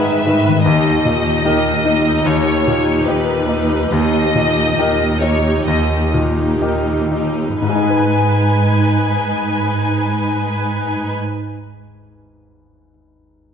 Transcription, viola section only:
Already playing: D#3 B4
0.26 D#3 B4
0.67 D#4 G4
1.06 D#4 G4
1.86 D#4 G4
2.66 D#4 G4
3.49 D#4 G4
4.35 D#4 G4
5.22 D#4 G4
6.14 D#4 G4
7.12 D#4 G4
7.62 D#4 B4

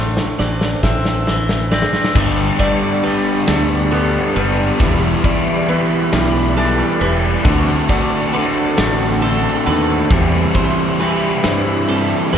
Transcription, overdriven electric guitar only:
2.15 G2 D3 G3 B3 D4
2.59 G3 B3 D4
3.03 D3 G3 B3 D4
3.47 G3 B3 D4
3.92 D3 G3 B3 D4
4.36 G3 B3 D4
4.80 E3 G3 B3 E4
5.24 G3 B3 E4
5.68 E3 G3 B3 E4
6.12 G3 B3 E4
6.56 E3 G3 B3 E4
7.01 G3 B3 E4
7.45 D3 A3 C4 F#4
7.89 A3 C4 F#4
8.33 D3 A3 C4 F#4
8.78 A3 C4 F#4
9.22 D3 A3 C4 F#4
9.66 A3 C4 F#4
10.10 E3 G3 C4 E4
10.55 G3 C4 E4
11.00 E3 G3 C4 E4
11.44 G3 C4 E4
11.88 E3 G3 C4 E4
12.33 C4 E4

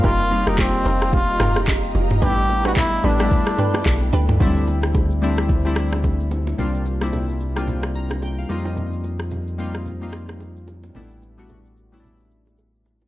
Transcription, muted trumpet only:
0.05 F4
0.48 D#4
0.60 C4
1.14 F4
2.23 G4
2.66 F#4
2.78 E4
3.05 D4

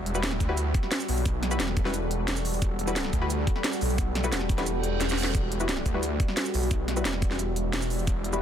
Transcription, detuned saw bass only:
Already playing: E1
0.40 D2
1.08 B1
1.60 E1
2.62 E1
3.13 D2
3.81 B1
4.32 E1
5.35 E1
5.86 D2
6.54 B1
7.05 E1
8.07 E1

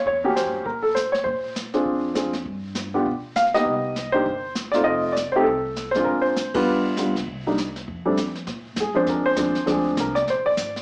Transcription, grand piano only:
0.07 C#5
0.24 A#3 C#4 F#4 G4
0.36 C5
0.66 A#4
0.83 A4
0.95 C5
1.12 C#5
1.24 C5
1.74 C4 D4 F4 G#4
2.14 C4 D4 F4 G#4
2.94 B3 D4 F4 G4
3.36 F5
3.54 A#3 B3 D#4 G4 D#5
4.12 A#3 D4 D#4 G4 C5
4.72 A3 C4 D#4 F4 D5
4.84 D#5
5.12 D5
5.32 A3 C4 D#4 C5
5.36 G4
5.43 A4
5.91 C5
5.96 G#3 C4 D4 F4
6.04 A#4
6.22 C5
6.54 G3 B3 D4 F4 B4
6.98 G3 B3 D4 F4
7.47 G3 A#3 D4 D#4
8.05 G3 A3 C4 D4
8.80 G#4
8.95 F3 G#3 C4 D4 C5
9.09 A#4
9.26 C5
9.37 F3 G#3 C4 D4
9.66 F3 G#3 C4 D4
9.70 G#4
10.00 A#4
10.15 D5
10.30 C5
10.46 D5

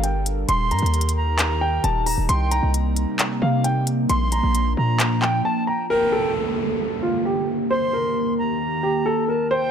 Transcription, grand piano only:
0.04 G5
0.49 C6
0.71 A#5
1.61 G5
1.84 A5
2.06 A#5
2.29 C6
2.52 A#5
3.42 F5
3.64 G5
4.10 C6
4.32 A#5
5.22 G5
5.45 A5
5.67 A#5
5.90 A#4
6.12 A4
7.03 F4
7.25 G4
7.71 C5
7.93 A#4
8.83 G4
9.06 A4
9.28 A#4
9.51 C5

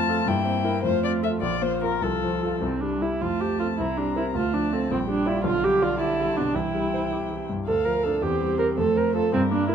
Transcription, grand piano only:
Already playing: F2 C4
0.09 F4 A4
0.26 G2
0.45 C4
0.64 E4 A#4
0.83 F2
1.03 C4
1.22 F4 A4
1.42 A#1
1.62 A#3
1.82 F4 A#4
2.02 C2
2.23 F3
2.43 F4 A4
2.62 C2
2.83 G3
3.02 E4 G4
3.21 F2
3.40 F3
3.60 C4 A4
3.79 C2
3.98 G3
4.16 C4 A#4
4.35 D2
4.54 F3
4.73 F4 A4
4.91 A#1
5.08 G3
5.26 F4 D5
5.44 B1
5.63 G3
5.82 D5
6.01 G4
6.19 G3
6.37 B2
6.55 C2
6.75 G3
6.94 C5
7.12 G4
7.31 G3
7.49 G2
7.68 D2
7.86 F3
8.06 D4 A4
8.22 E2
8.41 G3
8.59 G4 C5
8.78 F2
8.95 C4
9.15 F4 A4
9.33 G2
9.52 A#3
9.69 E4 A#4

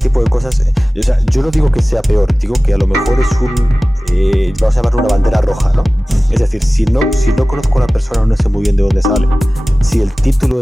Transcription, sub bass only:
0.01 F1
0.52 F1
1.02 F1
1.53 F1
2.04 F1
2.55 F1
3.06 F1
3.57 F1
4.07 F1
4.58 F1
5.09 F1
5.60 F1
6.11 F1
6.62 F1
7.12 F1
7.63 F1
8.14 F1
8.65 F1
9.16 F1
9.67 F1
10.18 F1

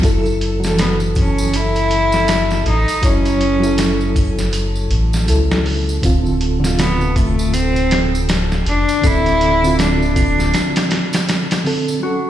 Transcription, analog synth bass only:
0.04 F#1
2.66 A1
3.03 F#1
4.91 A1
5.28 C#2
6.03 D1
8.66 F1
9.04 D1

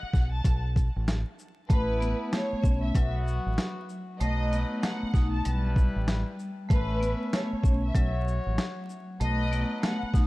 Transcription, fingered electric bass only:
0.03 muted fingered electric bass stroke
0.14 B1
0.45 B1
0.96 A1
1.70 A1
2.53 muted fingered electric bass stroke
2.64 B1
2.95 B1
3.46 A1
4.21 B1
5.03 muted fingered electric bass stroke
5.14 B1
5.46 B1
5.96 A1
6.70 A1
7.53 muted fingered electric bass stroke
7.64 B1
7.95 B1
8.46 A1
9.21 B1
10.03 muted fingered electric bass stroke
10.14 B1

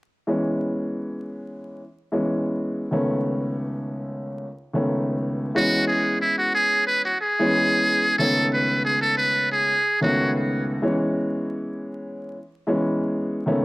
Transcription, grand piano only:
0.27 E3 G#3 B3 C#4
2.12 E3 G#3 B3 C#4
2.91 C#2 D#3 A3 B3 C#4
4.73 C#2 D#3 A3 B3 C#4
5.55 E3 G#3 B3 C#4
7.39 E3 G#3 B3 C#4
8.18 C#2 D#3 A3 B3 C#4
10.01 C#2 D#3 A3 B3 C#4
10.82 E3 G#3 B3 C#4
12.67 E3 G#3 B3 C#4
13.46 C#2 D#3 A3 B3 C#4

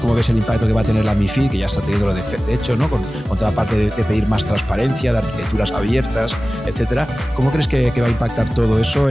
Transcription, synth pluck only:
0.08 F#4
0.19 D4
0.30 D5
0.41 F#4
0.52 D4
0.62 D5
0.73 F#4
0.84 D4
0.95 D5
1.06 F#4
1.17 D4
1.28 D5
1.39 F#4
1.50 B3
1.61 B4
1.72 D4
1.83 B3
1.94 B4
2.05 D4
2.16 B3
2.27 B4
2.38 D4
2.49 B3
2.60 B4
2.70 D4
2.81 B3
2.92 B4
3.03 D4
3.14 B3
3.25 E5
3.36 F#4
3.47 E4
3.58 E5
3.69 F#4
3.80 E4
3.91 E5
4.02 F#4
4.13 E4
4.24 E5
4.35 F#4
4.46 E4
4.57 E5
4.68 F#4
4.79 E4
4.90 E5
5.01 C#4
5.11 A3
5.22 A4
5.33 C#4
5.44 A3
5.55 A4
5.66 C#4
5.77 A3
5.88 A4
5.99 C#4
6.10 A3
6.21 A4
6.32 C#4
6.43 A3
6.54 A4
6.65 C#4
6.76 B3
6.87 B4
6.97 D4
7.08 B3
7.19 B4
7.30 D4
7.41 B3
7.52 B4
7.63 D4
7.74 B3
7.85 B4
7.96 D4
8.07 B3
8.18 B4
8.29 D4
8.40 B3
8.51 E5
8.62 F#4
8.73 E4
8.84 E5
8.95 F#4

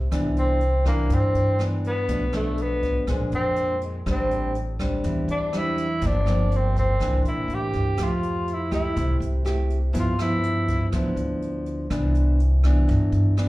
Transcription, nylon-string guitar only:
0.11 C3 E3 B3 D4
0.86 E3 D4
1.10 G2
1.59 E3 B3 D4
2.08 B2 F3 A3 D4
2.33 F3 A3 D4
3.08 A#2 G#3 C4 D4
4.06 A2 G3 C4 D4
4.79 G3 C4 D4
5.05 E3
5.53 G3 C4 D4
6.02 G2 F3 A#3 C4
6.26 F3 A#3 C4
7.00 C3 E3 A#3 D4
7.97 F3 A3 G4
8.71 A3 E4 G4
8.96 C3
9.45 A3 E4 G4
9.93 G2 F3 B3 E4
10.19 F3 B3 E4
10.92 D3 F3 B3 E4
11.91 C3 E3 B3 D4
12.64 E3 B3 D4
12.88 G2
13.37 E3 B3 D4

